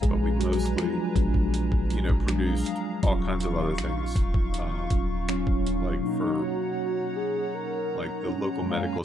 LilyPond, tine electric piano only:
<<
  \new Staff \with { instrumentName = "Tine electric piano" } { \time 4/4 \key ces \lydian \tempo 4 = 80 r4. <aes ces' d'>4. <ges aes d'>4 | <ges des' f'>8 r2 <ges des' f'>8 <ges des' f'>4 | r1 | }
  \new Staff \with { instrumentName = "Tine electric piano" } { \time 4/4 \key ces \lydian <aes aes'>8 <ges ges'>8 <f f'>2.~ | <f f'>2. r4 | <b, fis ais cis' dis'>2.~ <b, fis ais cis' dis'>8 <ges, aes bes des' f''>8 | }
>>